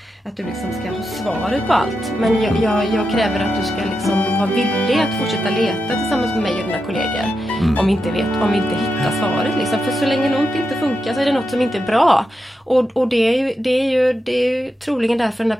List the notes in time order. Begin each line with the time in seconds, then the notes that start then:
0.43 D2 B3 D4 F#5
0.66 A2 E4
0.89 A3 F#4
1.11 D4 A4
1.34 D2 B3 B4
1.57 A2 A4
1.79 F#4 G4
2.00 D4 F#4
2.23 C#2 A4 G5
2.46 C#3 G4
2.68 A3 F#4 G4
2.91 E4
3.13 D2 D4 F#5
3.36 A2
3.57 F#3 F#4
3.81 D4
4.02 G2 G3 E4 G5
4.25 D3 F#4
4.47 B3 G4 G5
4.71 D4 B4
4.94 A2 A3 C#5 G5
5.17 E3 A4
5.41 F#4 G4
5.66 A3 E4
5.90 D2 A3 E4 F#5
6.16 A2
6.42 D4 F#4 D5
6.68 A3 E5
6.94 D2 F#5
7.21 A2 A5
7.48 F#4 B5
7.76 A3 A5
8.01 D2 A2 D4 F#4
8.09 D3
8.17 A3
8.23 F#4
8.31 A4
8.37 F#5